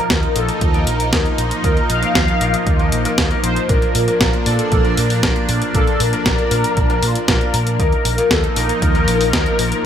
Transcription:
Already playing: F3 A#3 D#4 F4 A#4
0.10 D#2, kick, snare, closed hi-hat
0.23 closed hi-hat
0.36 A#1 A#3 D#4 F4 A4, closed hi-hat
0.49 closed hi-hat
0.61 D#2, kick, closed hi-hat
0.74 A#3 D#4 F4 A#4, closed hi-hat
0.87 A#1 A#4, closed hi-hat
1.00 closed hi-hat
1.13 D#2 A#3 D#4 F4 A#4, kick, snare, closed hi-hat
1.26 closed hi-hat
1.38 A#1, closed hi-hat
1.51 closed hi-hat
1.64 D#2 A#3 D#4 F4 A#4, kick, closed hi-hat
1.77 closed hi-hat
1.89 A#1 F5, closed hi-hat
2.02 A#3 D#4 F4 A#4, closed hi-hat
2.15 D#2, kick, snare, closed hi-hat
2.28 closed hi-hat
2.41 A#1 A#3 D#4 F4 A#4, closed hi-hat
2.54 closed hi-hat
2.67 D#2, kick, closed hi-hat
2.79 A#3 D#4 F4 A#4, closed hi-hat
2.92 A#1, closed hi-hat
3.05 A#3 D#4 F4 A#4, closed hi-hat
3.18 D#2, kick, snare, closed hi-hat
3.31 A#3 D#4 F4 A#4, closed hi-hat
3.44 A#1 C5, closed hi-hat
3.56 closed hi-hat
3.69 A#1 A#3 D4 F4 A#4, kick, closed hi-hat
3.82 closed hi-hat
3.95 A#2, open hi-hat
4.08 A#3 D4 F4 A#4, closed hi-hat
4.21 A#1, kick, snare, closed hi-hat
4.33 closed hi-hat
4.46 A#2 A#3 D4 F4 A4 D5, open hi-hat
4.59 closed hi-hat
4.72 A#1, kick, closed hi-hat
4.84 A#3 D4 F4 A#4, closed hi-hat
4.97 A#2 A#4, open hi-hat
5.10 open hi-hat
5.23 A#1 A#3 D4 F4 A#4, kick, snare, closed hi-hat
5.36 closed hi-hat
5.49 A#2, open hi-hat
5.62 closed hi-hat
5.74 A#1 A#3 D4 F4 A4 A#4, kick, closed hi-hat
5.87 closed hi-hat
6.00 A#2 A#4, open hi-hat
6.13 A#3 D4 F4 A#4, closed hi-hat
6.26 A#1, kick, snare, closed hi-hat
6.38 closed hi-hat
6.51 A#2 A#3 D4 F4 A#4, open hi-hat
6.64 closed hi-hat
6.77 A#1, kick, closed hi-hat
6.90 A#3 D4 F4 A#4, closed hi-hat
7.03 A#2 F4, open hi-hat
7.15 closed hi-hat
7.28 A#1 A#3 D4 F4 A#4, kick, snare, closed hi-hat
7.41 closed hi-hat
7.54 A#2, open hi-hat
7.67 closed hi-hat
7.79 D#2 F3 A#3 D#4 F4 A#4, kick, closed hi-hat
7.92 closed hi-hat
8.05 A#1, open hi-hat
8.18 A#3 D#4 F4 A#4, closed hi-hat
8.31 D#2 A4, kick, snare, closed hi-hat
8.44 closed hi-hat
8.56 A#1 A#3 D#4 F4 A#4, open hi-hat
8.69 closed hi-hat
8.82 D#2, kick, closed hi-hat
8.95 A#3 D#4 F4 A#4, closed hi-hat
9.08 A#1, open hi-hat
9.21 open hi-hat
9.33 D#2 A#3 D#4 F4 A#4, kick, snare, closed hi-hat
9.46 closed hi-hat
9.59 A#1, open hi-hat
9.72 closed hi-hat

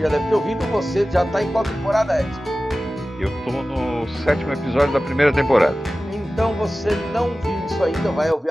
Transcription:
0.08 A1 A2 E3 A3 C4 E4 A4, kick
0.34 E3 A3 C4 E4, tambourine
0.48 A1
0.61 A2 E3 A3 C4 E4 B4, kick, clap
0.75 A3 C4 E4
0.87 A1 E3 A3 C4 E4, tambourine
1.13 E2 A4, kick
1.27 A3 C4 E4
1.40 B1 E3 A3 C4 G4, tambourine
1.44 E4
1.66 C2 A2 E3 A3 C4 E4, kick, clap
1.92 A1 E3 A3 C4 E4, tambourine
2.06 A3 C4 E4
2.18 B1 B2 F#3 B3 D#4 F#4, kick
2.45 A4, tambourine
2.58 B1
2.71 B2 F#3 B3 D#4 F#4 B4, kick, clap
2.83 B3 D#4 F#4
2.96 B1 F#3 B3 D#4 F#4, tambourine
3.23 B2 B4, kick
3.35 B3 D#4 F#4
3.48 B1 F#3 B3 D#4 F#4, tambourine
3.76 B1 B2 F#3 B3 D#4 F#4, kick
4.02 D#2 F#3 B3 D#4 F#4
4.14 B3 D#4 F#4, snare
4.27 E2 B2 E3 G3 B3 E4 G4, kick
4.55 tambourine
4.67 E2
4.80 E2 B2 E3 G3 B3 E4 B4, kick, clap
4.92 E3 G3 B3 E4
5.05 E2 E3 G3 B3 E4, tambourine
5.33 B1 A4, kick
5.44 E3 G3 B3 E4
5.58 D2 E3 G3 B3 E4 G4, tambourine
5.84 E2 B2 E3 G3 B3 E4, kick, clap
5.97 E3 G3 B3 E4
6.11 D2 E3 G3 B3 E4, tambourine
6.24 E3 G3 B3 E4
6.37 E2 B2 E3 G3 B3 E4 G4, kick
6.63 E3 G3 B3 E4, tambourine
6.78 E2
6.90 E2 B2 E3 G3 B3 E4 B4, kick, clap
7.03 E3 G3 B3 E4
7.16 E2 E3 G3 B3 E4, tambourine
7.43 E3 A4, kick
7.55 E3 G3 B3 E4
7.68 E2 E3 G3 B3 E4 G4, tambourine
7.95 E2 B2 E3 G3 B3 E4, kick, clap
8.20 G1 E3 G3 B3 E4, tambourine

